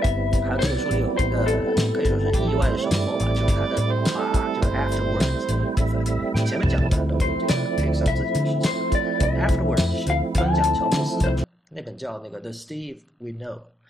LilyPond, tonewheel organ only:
<<
  \new Staff \with { instrumentName = "Tonewheel organ" } { \time 4/4 \key a \minor \tempo 4 = 105 r1 | r1 | r4. c''8 e''8 e''8 g''8 a''8 | r1 |
r1 | }
  \new Staff \with { instrumentName = "Tonewheel organ" } { \time 4/4 \key a \minor <g b c' e'>1 | <g a c' e'>1~ | <g a c' e'>1 | <f a c' e'>1~ |
<f a c' e'>1 | }
>>